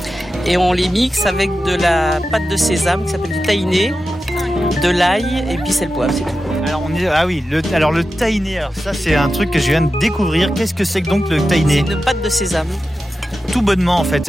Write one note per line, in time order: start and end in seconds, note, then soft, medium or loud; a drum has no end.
0.00 0.29 G1 medium
0.00 0.30 F3 medium
0.00 0.30 B3 medium
0.00 0.31 D#4 medium
0.18 ride soft
0.33 1.26 B1 medium
0.33 0.63 F3 medium
0.33 0.63 B3 medium
0.33 0.64 D#4 medium
0.33 ride medium
0.82 snare medium
0.82 hi-hat pedal soft
0.82 ride medium
1.14 1.32 G#4 medium
1.14 ride soft
1.30 1.76 C2 medium
1.30 1.81 G4 loud
1.30 ride soft
1.78 2.24 C#2 medium
1.78 2.22 F4 medium
1.78 snare medium
1.78 hi-hat pedal medium
1.78 ride medium
2.12 ride medium
2.23 2.28 D4 medium
2.28 3.22 D#2 medium
2.28 2.75 D#4 medium
2.60 2.75 G3 medium
2.60 2.75 A#3 medium
2.60 2.75 D#4 medium
2.76 snare medium
2.76 hi-hat pedal medium
2.76 ride medium
2.82 3.25 G4 medium
3.10 ride soft
3.24 4.18 F2 medium
3.24 ride soft
3.31 3.74 D#4 medium
3.74 snare medium
3.74 hi-hat pedal soft
3.74 ride medium
3.80 4.22 D#4 medium
4.06 snare soft
4.06 ride soft
4.22 5.00 C2 medium
4.22 ride medium
4.29 4.71 F4 medium
4.55 4.70 F3 medium
4.55 4.70 A3 medium
4.55 4.70 D#4 medium
4.55 4.71 G4 medium
4.71 snare medium
4.71 hi-hat pedal soft
4.71 ride medium
4.76 5.08 D4 medium
5.04 5.12 C2 soft
5.04 5.21 C4 medium
5.04 ride soft
5.20 5.65 A#1 medium
5.20 5.55 C4 medium
5.20 ride soft
5.57 6.97 D4 medium
5.69 6.14 G#1 medium
5.69 snare medium
5.69 hi-hat pedal soft
5.69 ride medium
6.02 6.16 G#3 medium
6.02 6.16 C4 medium
6.02 6.17 D4 medium
6.17 7.11 F1 medium
6.17 ride soft
6.50 6.65 G#3 medium
6.50 6.65 C4 medium
6.50 6.65 D4 medium
6.66 snare medium
6.66 hi-hat pedal soft
6.66 ride medium
7.00 ride soft
7.14 8.08 F1 medium
7.14 ride soft
7.64 8.39 F3 soft
7.64 8.39 A3 soft
7.64 8.39 D#4 medium
7.64 8.39 G4 medium
7.64 snare medium
7.64 hi-hat pedal medium
7.64 ride medium
7.96 ride soft
8.12 9.06 A1 medium
8.12 ride soft
8.60 hi-hat pedal soft
8.77 snare soft
8.92 snare medium
9.08 9.57 A#1 medium
9.08 9.39 G#3 medium
9.08 9.40 C4 medium
9.08 9.40 D4 medium
9.08 kick medium
9.08 crash medium
9.12 9.88 F4 medium
9.57 10.05 C2 medium
9.57 snare medium
9.57 hi-hat pedal medium
9.57 ride medium
9.94 10.53 G#4 medium
10.06 10.54 D2 medium
10.06 ride medium
10.40 10.54 G#3 medium
10.40 10.55 C4 medium
10.40 10.55 D4 medium
10.56 11.03 F2 medium
10.56 snare medium
10.56 hi-hat pedal medium
10.56 ride medium
10.88 ride soft
11.05 11.52 D#2 medium
11.05 11.83 G4 medium
11.05 ride medium
11.37 11.99 D#3 medium
11.37 11.99 G3 medium
11.37 11.99 C#4 medium
11.37 11.99 F4 medium
11.37 snare soft
11.54 12.01 C#2 medium
11.54 snare medium
11.54 hi-hat pedal medium
11.54 ride medium
11.86 12.47 A#4 medium
11.86 ride soft
12.01 12.49 A#1 medium
12.01 ride medium
12.50 12.98 C#2 medium
12.50 snare medium
12.50 hi-hat pedal medium
12.50 ride medium
12.83 ride soft
13.00 13.46 A#1 medium
13.00 ride medium
13.32 snare soft
13.48 13.95 C2 medium
13.48 snare medium
13.48 hi-hat pedal soft
13.48 ride medium
13.81 ride soft
13.97 14.24 D2 medium
13.97 14.24 G#3 medium
13.97 14.24 C4 medium
13.97 14.24 D4 medium
13.97 ride soft